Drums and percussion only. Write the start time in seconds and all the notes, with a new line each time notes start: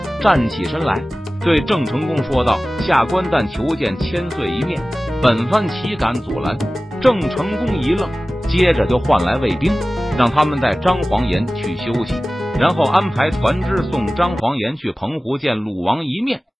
0.04 high bongo, high conga, high timbale, maracas
0.19 high bongo, high conga, maracas
0.34 high bongo, low bongo, high conga, high timbale, low timbale, claves, maracas
0.50 high bongo, high conga, maracas
0.64 high bongo, high conga, high timbale, maracas
0.80 high bongo, high conga, high timbale, claves, maracas
0.95 high bongo, high conga, low timbale, maracas
1.10 high conga, high timbale, maracas
1.25 high bongo, high conga, maracas
1.40 high bongo, high conga, high timbale, claves, maracas
1.57 high bongo, low bongo, high conga, low timbale, maracas
1.71 high bongo, high conga, high timbale, maracas
1.85 high bongo, high conga, high timbale, claves, maracas
2.01 high bongo, high conga, maracas
2.17 high bongo, high conga, high timbale, low timbale, claves, maracas
2.31 high conga, high timbale, maracas
2.47 high bongo, high conga, high timbale, maracas
2.63 high bongo, high conga, maracas
2.78 high bongo, low bongo, high conga, high timbale, low timbale, claves, maracas
2.94 high bongo, high conga, maracas
3.09 high bongo, high conga, high timbale, maracas
3.24 high bongo, high conga, high timbale, claves, maracas
3.40 high bongo, high conga, low timbale, maracas
3.54 high conga, high timbale, maracas
3.69 high bongo, high conga, maracas
3.85 high bongo, high conga, high timbale, claves, maracas
4.00 high bongo, low bongo, high conga, low timbale, maracas
4.16 high bongo, high conga, high timbale, maracas
4.30 high bongo, high conga, high timbale, claves, maracas
4.46 high bongo, high conga, maracas
4.61 high bongo, high conga, high timbale, low timbale, claves, maracas
4.76 high conga, high timbale, maracas
4.92 high bongo, high conga, high timbale, maracas
5.07 high bongo, high conga, maracas
5.23 high bongo, low bongo, high conga, high timbale, low timbale, claves, maracas
5.38 high bongo, high conga, maracas
5.53 high bongo, high conga, high timbale, maracas
5.68 high bongo, high conga, high timbale, claves, maracas
5.84 high bongo, high conga, low timbale, maracas
5.99 high conga, high timbale, maracas
6.15 high bongo, low conga, maracas
6.29 high timbale, claves, maracas
6.44 low bongo, low conga, high timbale, maracas
6.60 low bongo, low conga, low timbale, maracas
6.75 cowbell, high conga, low agogo, claves, maracas
6.91 high conga, low agogo, maracas
7.06 cowbell, high conga, low timbale, low agogo, claves, maracas
7.21 high conga, maracas
7.37 cowbell, high conga, low agogo, maracas
7.52 high conga, maracas
7.67 cowbell, high conga, low timbale, low agogo, claves, maracas
7.83 cowbell, high conga, maracas
7.98 cowbell, high conga, low agogo, maracas
8.13 high conga, low agogo, claves, maracas
8.28 cowbell, high conga, low timbale, maracas
8.43 high conga, low agogo, maracas
8.58 cowbell, high conga, low agogo, maracas
8.74 high conga, low agogo, claves, maracas
8.89 cowbell, high conga, low timbale, maracas
9.04 cowbell, high conga, low agogo, maracas
9.19 cowbell, high conga, low agogo, claves, maracas
9.35 high conga, low agogo, maracas
9.50 cowbell, high conga, low timbale, low agogo, claves, maracas
9.65 high conga, maracas
9.81 cowbell, high conga, low agogo, maracas
9.96 high conga, maracas
10.11 cowbell, high conga, low timbale, low agogo, claves, maracas
10.26 cowbell, high conga, maracas
10.42 cowbell, high conga, low agogo, maracas
10.57 high conga, low agogo, claves, maracas
10.72 cowbell, high conga, low timbale, maracas
10.87 high conga, low agogo, maracas
11.02 cowbell, high conga, low agogo, maracas
11.18 high conga, low agogo, claves, maracas
11.33 cowbell, high conga, low timbale, maracas
11.48 cowbell, low agogo, maracas
11.63 cowbell, high conga, low agogo, claves, maracas
11.78 high conga, low agogo, maracas
11.93 cowbell, high conga, low timbale, low agogo, claves, maracas
12.09 high conga, maracas
12.24 cowbell, high conga, low agogo, maracas
12.39 high conga, maracas
12.54 cowbell, high conga, low timbale, low agogo, claves, maracas
12.70 cowbell, high conga, maracas
12.85 cowbell, high conga, low agogo, maracas
13.01 high conga, low agogo, claves, maracas
13.16 cowbell, high conga, low timbale, maracas
13.32 high conga, low agogo, maracas
13.46 cowbell, high conga, low agogo, maracas
13.61 high conga, low agogo, claves, maracas
13.77 cowbell, high conga, low timbale, maracas
13.92 cowbell, low agogo, maracas
14.07 cowbell, high conga, low agogo, claves, maracas
14.22 high conga, low agogo, maracas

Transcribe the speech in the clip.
站起身来对郑成功说道：“下官但求见千岁一面，本番岂敢阻拦？”郑成功一愣，接着就唤来卫兵，让他们带张黄岩去休息，然后安排船只送张黄岩去澎湖见鲁王一面。